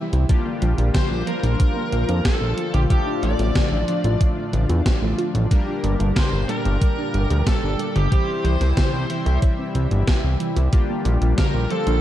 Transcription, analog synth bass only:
0.13 0.25 C2 medium
0.62 0.74 A#1 loud
0.78 0.91 A#1 medium
1.11 1.23 A#1 medium
1.43 1.56 A#1 medium
1.92 2.05 A#1 medium
2.09 2.21 F2 medium
2.41 2.54 A#1 medium
2.74 2.86 A#1 medium
3.23 3.35 A1 loud
3.39 3.51 A1 medium
3.72 3.84 A1 medium
4.04 4.17 A1 medium
4.53 4.66 A1 medium
4.70 4.82 E2 medium
5.02 5.14 A1 medium
5.34 5.47 A1 medium
5.84 5.96 G1 loud
6.00 6.12 G1 medium
6.33 6.45 G1 medium
6.65 6.78 G1 medium
7.14 7.26 G1 medium
7.30 7.43 D2 medium
7.63 7.75 G1 medium
7.96 8.08 G1 medium
8.44 8.57 C2 loud
8.61 8.73 C2 medium
8.94 9.06 C2 medium
9.26 9.38 C2 medium
9.75 9.87 C2 medium
9.91 10.04 G1 medium
10.24 10.36 C2 medium
10.56 10.69 C2 medium
11.05 11.18 A#1 loud
11.22 11.34 A#1 medium
11.54 11.67 A#1 medium
11.87 11.99 A#1 medium

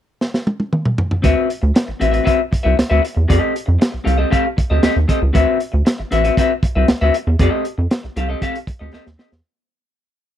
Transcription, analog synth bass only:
1.24 1.33 D2 medium
1.63 1.72 D2 loud
1.88 1.94 A1 soft
2.01 2.20 A1 medium
2.53 2.58 C2 soft
2.66 2.75 C2 medium
2.91 3.00 D2 medium
3.17 3.26 E2 medium
3.30 3.39 F2 medium
3.68 3.77 F2 loud
3.94 3.99 C2 soft
4.06 4.25 C2 medium
4.58 4.63 D2 soft
4.71 4.80 D2 medium
4.96 5.06 D#2 medium
5.22 5.31 C#2 medium
5.35 5.44 D2 medium
5.74 5.83 D2 medium
6.00 6.04 A1 soft
6.12 6.31 A1 medium
6.63 6.68 C2 soft
6.76 6.85 C2 medium
7.02 7.11 D2 loud
7.27 7.36 E2 medium
7.40 7.49 F2 loud
7.78 7.87 F2 medium
8.04 8.09 C2 soft
8.17 8.35 C2 medium
8.67 8.73 D2 soft
8.81 8.90 D2 medium
9.07 9.16 D#2 medium
9.33 9.41 E2 medium

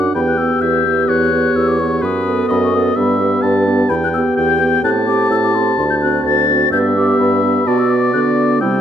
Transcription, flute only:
0.00 0.15 D6 medium
0.15 0.20 B5 medium
0.27 0.39 F#6 medium
0.38 0.63 E6 medium
0.61 1.07 G6 medium
1.08 1.58 F#6 medium
1.56 1.69 E6 medium
1.68 1.81 D6 medium
1.80 2.07 C#6 medium
2.05 2.52 D#6 medium
2.51 2.62 B5 medium
2.64 2.76 C#6 medium
2.75 2.98 D#6 medium
2.99 3.44 B5 medium
3.89 3.95 B5 medium
4.04 4.09 F#6 medium
4.14 4.20 E6 medium
4.37 4.83 G6 medium
4.84 4.90 F#6 medium
5.07 5.30 D6 medium
5.31 5.36 E6 medium
5.43 5.57 D6 medium
5.55 5.78 C6 medium
5.79 5.84 C6 medium
5.90 5.95 G6 medium
6.02 6.25 F#6 medium
6.25 6.72 A6 medium
6.72 6.78 G6 medium
6.97 7.19 D6 medium
7.20 7.66 B5 medium
7.66 7.80 A5 medium
7.78 7.92 E6 medium
7.90 8.13 D6 medium
8.13 8.19 F#6 medium
8.37 8.62 D6 medium
8.61 8.81 E6 medium

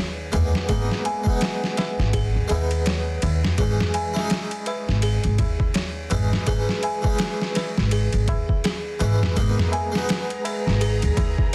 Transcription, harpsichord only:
0.00 0.28 G#3 medium
0.00 0.30 B3 medium
0.00 0.31 D#4 medium
0.32 0.65 G#3 medium
0.32 0.66 A#3 medium
0.32 0.66 B3 medium
0.32 0.67 D#4 medium
0.68 1.21 G#3 medium
0.68 1.22 A#3 medium
0.68 1.22 B3 medium
0.68 1.22 D#4 medium
1.24 2.45 G#3 medium
1.28 2.47 B3 medium
1.28 2.48 D#4 medium
2.48 3.54 G#3 medium
2.52 3.56 B3 medium
2.52 3.57 D#4 medium
3.58 4.11 E3 medium
3.58 4.11 G#3 medium
3.58 4.11 C#4 medium
3.58 4.12 D#4 medium
4.14 6.08 G#3 medium
4.14 6.07 E4 medium
4.18 6.09 C#4 medium
4.18 6.10 D#4 loud
6.10 6.43 E3 medium
6.10 6.44 G#3 medium
6.10 6.44 C#4 medium
6.10 6.45 D#4 loud
6.47 6.99 E3 medium
6.47 7.00 G#3 medium
6.47 7.00 C#4 medium
6.47 7.01 D#4 medium
7.02 8.23 E3 medium
7.02 8.24 G#3 medium
7.06 8.25 C#4 medium
7.06 8.26 D#4 medium
9.00 9.32 E3 medium
9.00 9.33 G#3 medium
9.00 9.33 C#4 medium
9.00 9.34 E4 medium
9.36 9.89 G#3 medium
9.36 9.89 A#3 medium
9.36 9.90 B3 medium
9.36 9.90 D#4 medium
9.92 11.55 G#3 medium
9.96 11.55 B3 medium
9.96 11.55 D#4 loud

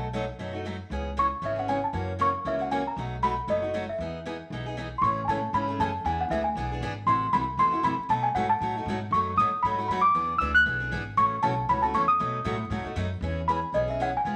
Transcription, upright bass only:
0.00 0.28 B1 medium
0.39 0.80 F#2 medium
0.90 1.31 C#2 medium
1.42 1.83 G#1 medium
1.93 2.34 F#2 medium
2.45 2.86 C#2 medium
2.96 3.38 B1 medium
3.47 3.89 F#1 medium
3.98 4.40 E2 medium
4.50 4.91 B1 medium
5.01 5.27 A1 medium
5.28 5.52 A2 medium
5.53 5.78 G#2 medium
5.79 6.04 F#2 medium
6.05 6.29 E2 medium
6.30 6.55 D2 medium
6.55 6.80 B1 medium
6.80 7.06 G#1 medium
7.06 7.32 A1 medium
7.33 7.57 C2 medium
7.57 7.82 E2 medium
7.83 7.97 F#2 medium
7.98 muted upright bass stroke soft
8.09 8.34 B2 medium
8.34 8.60 G#2 medium
8.60 8.85 A2 medium
8.86 9.10 G#2 medium
9.11 9.36 F#2 medium
9.36 9.50 A2 medium
9.52 muted upright bass stroke soft
9.64 9.88 G#2 medium
9.89 10.14 F#2 medium
10.15 10.39 E2 medium
10.40 10.65 D2 medium
10.66 10.91 B1 medium
10.92 11.16 G#1 medium
11.17 11.42 A1 medium
11.44 11.68 B1 medium
11.70 11.94 C#2 medium
11.94 12.19 E2 medium
12.20 12.44 B2 medium
12.45 12.69 A2 medium
12.70 12.84 G#2 medium
12.84 muted upright bass stroke soft
12.96 13.20 F#2 medium
13.21 13.62 E2 medium
13.73 14.14 B1 medium
14.25 14.35 C#2 medium

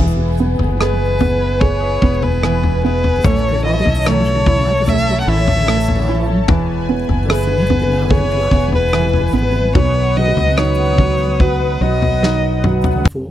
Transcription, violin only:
0.80 1.62 B4 medium
1.60 2.24 C#5 medium
2.23 2.84 B4 medium
2.84 3.27 B4 medium
3.26 3.65 C#5 medium
3.65 4.08 D#5 medium
4.07 4.90 C#5 medium
4.89 5.20 E5 loud
5.20 5.30 F#5 medium
5.28 6.09 E5 medium
7.33 8.08 B4 medium
8.14 8.70 C#5 medium
8.75 9.31 B4 medium
9.36 9.73 B4 medium
9.76 10.19 C#5 medium
10.17 10.59 D#5 medium
10.57 11.42 C#5 medium
11.41 11.83 B4 medium
11.82 12.64 D#5 medium

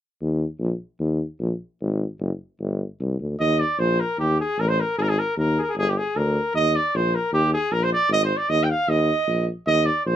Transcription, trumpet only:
3.40 3.62 D#5 medium
3.60 3.80 D5 medium
3.79 4.02 C5 medium
4.00 4.19 A#4 medium
4.19 4.37 G4 medium
4.40 4.61 G#4 medium
4.60 4.70 A#4 medium
4.69 4.82 C5 medium
4.80 4.97 A#4 medium
4.98 5.04 G#4 medium
5.02 5.10 A#4 medium
5.09 5.20 G#4 medium
5.19 5.37 A#4 medium
5.37 5.60 A#4 medium
5.58 5.63 G#4 medium
5.58 5.70 A#4 medium
5.69 5.77 G#4 medium
5.78 5.91 G#4 medium
5.89 5.99 G4 medium
5.97 6.18 G#4 medium
6.17 6.55 A#4 medium
6.55 6.77 D#5 loud
6.76 6.97 D5 medium
6.96 7.16 C5 medium
7.15 7.33 A#4 medium
7.34 7.51 G4 medium
7.53 7.74 G#4 medium
7.72 7.85 A#4 medium
7.83 7.92 C5 medium
7.93 8.10 D5 medium
8.13 8.24 D#5 loud
8.24 8.38 C5 medium
8.37 8.51 D5 medium
8.49 8.65 D#5 loud
8.64 8.71 G5 medium
8.70 8.91 F5 medium
8.89 9.48 D#5 medium
9.67 9.87 D#5 loud
9.85 10.05 D5 medium
10.06 10.16 C5 medium

